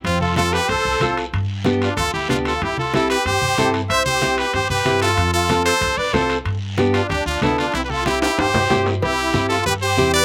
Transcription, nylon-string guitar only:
\new Staff \with { instrumentName = "Nylon-string guitar" } { \time 4/4 \key c \major \tempo 4 = 187 r4 <c' f' a'>8 r4. <c' f' a'>8 r8 | r4 <b d' g'>8 r4. <b d' g'>8 r8 | r4 <c' e' g'>8 r4. <c' e' a'>8 r8 | r4 <c' e' g'>8 r4. <c' e' g'>8 r8 |
r4 <c' f' a'>8 r4. <c' f' a'>8 r8 | r4 <b d' g'>8 r4. <b d' a'>8 r8 | r4 <c' e' g'>8 r4. <c' e' g'>8 r8 | r4 <c' e' g'>8 r4. <c' e' g'>8 r8 | }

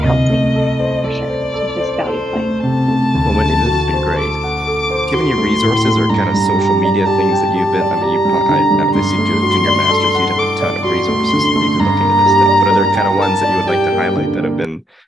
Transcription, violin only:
\new Staff \with { instrumentName = "Violin" } { \time 3/4 \key g \minor \tempo 4 = 62 ees''4 d''4 c''8 a''8~ | a''4 d'''4 c'''4 | bes''4 a''8 a''8 bes''4 | c'''4. d'''8 c'''4 |
bes''4. a''8 g''8 r8 | }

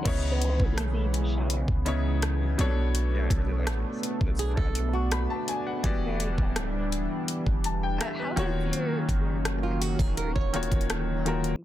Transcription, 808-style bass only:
\new Staff \with { instrumentName = "808-style bass" } { \clef bass \time 4/4 \key cis \dorian \tempo 4 = 83 cis,8. b,,4. cis,4~ cis,16 b,,8~ | b,,8 b,,8 a,,16 r8 b,,8 b,,4 r8. | e,,8. d,,4 r8 e,,8. r8 dis,,8 | r8 fis,,4~ fis,,16 dis,,8 dis,,8 dis,,4~ dis,,16 | }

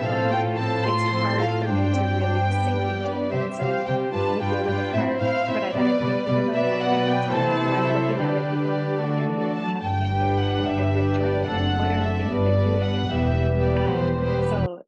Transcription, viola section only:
\new Staff \with { instrumentName = "Viola section" } { \time 6/8 \key g \mixolydian \tempo 4. = 74 << { c'8 a8 c'8 a8 c'8 a8 | d'8 c'8 d'8 d'8 b8 d'8 | c'8 c'8 c'8 d'8 d'8 d'8 | c'8 c'8 c'8 b8 b8 b8 |
\key g \major b4. e'4. | d'4. d'4 r8 | r8 d'4. d'4 | c'8 c'4 b8 b4 |
b8 b4. b4 | } \\ { f8 a8 f8 a8 f8 a8 | d'8 c'8 d'8 b8 g8 b8 | g8 g8 g8 g8 g8 g8 | c'8 c'8 c'8 g8 g8 g8 |
fis4. e8. fis8. | g4. a4~ a16 r16 | r8 g4. g4 | a8 a4 g8 g4 |
g8 g4. g4 | } >> }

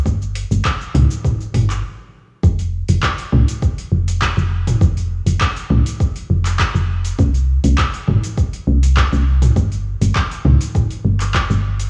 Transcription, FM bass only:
\new Staff \with { instrumentName = "FM bass" } { \clef bass \time 4/4 \key c \phrygian \tempo 4 = 101 g,,8. g,,16 r8 des,16 r8. g,,8 r4 | f,,8. f,,16 r8 c,16 r8. f,,8. f,,8. | f,,8. f,,16 r8 c,16 r8. f,,8. f,,8. | c,8. c,16 r8 g,,16 r8. c,8. c,8. |
g,,8. g,,16 r8 des,16 r8. g,,8. g,,8. | }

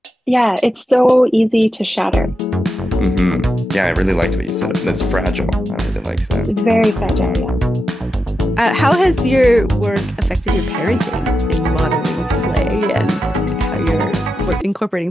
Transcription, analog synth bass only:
\new Staff \with { instrumentName = "Analog synth bass" } { \clef bass \time 4/4 \key fis \dorian \tempo 4 = 115 r1 | fis,,8 r16 fis,16 r16 fis,,16 b,,8 r16 b,,16 b,8 r16 b,,16 g,,16 gis,,16 | a,,8 r16 a,16 r16 a,,16 gis,,8 r16 gis,,16 gis,8 gis,,8 eis,,8 | fis,,8 r16 fis,16 r16 fis,,16 b,,8 r16 b,,16 b,8 r16 b,,16 g,,16 gis,,16 |
a,,8 r16 a,16 r16 a,,16 gis,,8 r16 gis,,16 gis,8 gis,,8 eis,,8 | fis,,8 r16 fis,16 r16 fis,,16 b,,8 r16 b,,16 b,8 r16 b,,16 g,,16 gis,,16 | a,,8 r16 a,16 r16 a,,16 gis,,8 r16 gis,,16 gis,8 gis,,8 eis,,8 | }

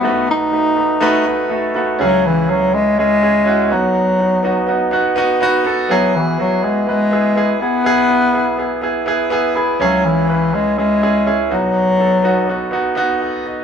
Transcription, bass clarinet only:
\new Staff \with { instrumentName = "Bass clarinet" } { \clef bass \time 4/4 \key e \major \tempo 4 = 123 b8 dis'2. r8 | fis8 e8 fis8 gis8 gis4. fis8~ | fis2~ fis8 r4. | fis8 e8 fis8 gis8 gis4. b8~ |
b2~ b8 r4. | fis8 e4 gis8 gis4. fis8~ | fis2~ fis8 r4. | }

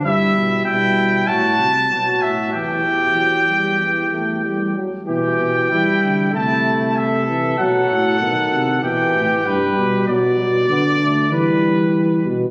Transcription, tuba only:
\new Staff \with { instrumentName = "Tuba" } { \clef bass \time 4/4 \key e \minor \tempo 4 = 96 g,8 b,8 b,4 a,8 c8 b,8 a,8 | e,2.~ e,8 r8 | b,8 b,8 e8 d8 c2 | b,8 a,8 b,8 c8 b,8 a,8 g,8 b,8 |
b,4 d4 e4. b,8 | }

